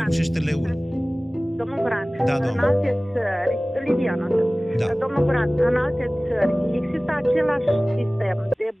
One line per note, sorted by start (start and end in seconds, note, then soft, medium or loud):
0.00 0.91 C4 soft
0.00 0.46 E4 soft
0.00 0.88 G4 soft
0.06 2.58 E2 medium
0.48 2.15 E3 soft
0.91 2.18 C4 soft
1.34 2.58 E4 soft
1.77 2.60 G4 soft
1.77 2.17 E5 medium
2.20 2.61 C4 soft
2.20 2.63 B4 medium
2.20 2.59 G5 soft
2.62 5.13 G2 medium
2.62 3.86 B4 medium
2.62 3.43 D5 medium
3.47 3.86 C5 medium
3.88 6.38 F3 soft
3.88 6.38 G3 soft
3.88 6.38 B3 soft
3.88 4.28 B4 medium
4.31 5.18 A4 medium
5.17 7.64 D2 medium
5.17 6.39 F4 soft
5.17 5.57 B4 medium
5.58 6.45 B4 medium
6.42 7.64 F3 soft
6.42 7.64 G3 soft
6.42 7.65 B3 soft
6.42 7.28 D5 medium
7.25 7.68 B4 medium
7.67 8.54 A2 medium
7.67 8.54 G4 medium
7.67 8.47 D5 medium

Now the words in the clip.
prăbușește leul. Domnul Guran, Da, în doamnă. alte țări, Liliana sunt, Da. domnul Guran, în alte țări există același sistem de